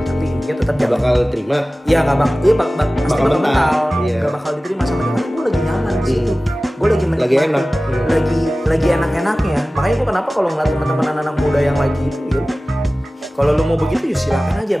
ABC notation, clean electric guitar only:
X:1
M:4/4
L:1/16
Q:"Swing 16ths" 1/4=82
K:Fmix
V:1 name="Clean electric guitar"
z16 | [CFAd] z2 [CFAf] z [CFAd] z4 [CFAd] [CFAd] z2 [=B,F^A^d] z | [=B,F^A^d] z2 [B,FAf] z [B,FAd] z4 [B,FAd] [B,FAd] z2 [B,FAd] z | [B,EGd] z2 [B,EGe] z [B,EGd] z4 [B,EGd] [B,EGd] z2 [CGAe] z |
[CGAe] z2 [CGAf] z [CGAe] z4 [CGAe] [CGAe] z2 [CGAe] z |]